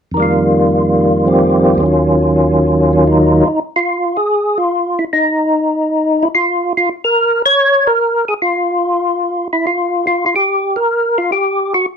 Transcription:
0.11 1.79 F2 soft
0.11 1.77 D#3 soft
0.17 1.82 G3 soft
0.17 1.25 A#3 soft
0.22 1.84 F4 soft
1.25 1.81 F3 soft
1.25 1.81 A#3 soft
1.25 1.81 C4 soft
1.25 1.82 G4 soft
1.75 3.43 D#2 soft
1.75 3.44 D#3 soft
1.81 3.46 F#3 soft
1.81 2.92 C#4 soft
1.86 3.48 F4 soft
2.93 3.05 C#4 medium
3.07 3.46 D#4 medium
3.48 3.60 D#4 medium
3.76 4.17 F4 medium
4.17 4.58 G#4 medium
4.58 4.99 F4 medium
4.99 5.05 E4 medium
5.13 6.25 D#4 medium
6.23 6.28 E4 medium
6.35 6.73 F4 medium
6.77 6.89 F4 medium
7.04 7.42 A#4 loud
7.46 7.88 C#5 loud
7.87 8.25 A#4 loud
8.28 8.34 G#4 medium
8.42 9.48 F4 medium
9.53 9.66 E4 medium
9.67 10.06 F4 medium
10.07 10.25 F4 medium
10.26 10.35 F4 medium
10.36 10.77 G4 medium
10.76 11.18 A#4 medium
11.18 11.31 F4 medium
11.32 11.73 G4 medium
11.74 11.86 F#4 medium

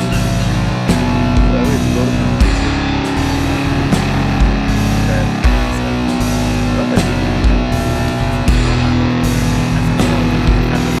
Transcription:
0.00 0.86 B2 loud
0.00 0.87 F#3 loud
0.00 0.88 B3 loud
0.12 0.69 G#1 medium
0.12 open hi-hat medium
0.87 1.45 F#1 loud
0.87 2.38 B2 medium
0.87 2.39 F#3 loud
0.87 2.40 B3 loud
0.87 snare loud
0.87 open hi-hat medium
1.37 kick medium
1.64 2.00 D#1 loud
1.64 open hi-hat medium
2.12 2.33 F#1 loud
2.40 2.98 C#1 loud
2.40 3.90 C#2 loud
2.40 3.91 G#2 loud
2.40 3.92 C#3 loud
2.40 kick loud
2.40 crash loud
3.04 snare soft
3.16 3.52 E1 medium
3.16 open hi-hat medium
3.64 3.85 E1 medium
3.91 4.48 F#1 medium
3.91 5.42 C#2 medium
3.91 5.43 G#2 medium
3.91 5.43 C#3 loud
3.91 snare loud
3.91 open hi-hat medium
4.40 kick medium
4.67 5.25 G#1 loud
4.67 open hi-hat medium
5.42 6.01 B1 medium
5.42 6.93 B2 loud
5.42 6.94 F#3 loud
5.42 6.97 B3 loud
5.42 kick loud
5.42 open hi-hat medium
6.07 snare soft
6.19 6.76 G#1 medium
6.19 open hi-hat medium
6.95 7.52 F#1 medium
6.95 8.45 B2 medium
6.95 8.46 F#3 medium
6.95 8.50 B3 loud
6.95 snare loud
6.95 open hi-hat medium
7.44 kick medium
7.71 8.07 D#1 medium
7.71 open hi-hat medium
8.20 8.41 F#1 loud
8.47 9.04 E1 loud
8.47 9.97 E2 medium
8.47 9.98 B2 loud
8.47 9.98 E3 loud
8.47 kick loud
8.47 crash loud
9.23 9.59 G#1 medium
9.23 open hi-hat medium
9.71 9.92 G#1 medium
9.98 10.55 G#1 medium
9.98 10.99 E2 medium
9.98 10.99 B2 medium
9.98 10.99 E3 medium
9.98 snare loud
9.98 open hi-hat medium
10.47 kick medium
10.73 10.99 B1 loud
10.73 open hi-hat medium

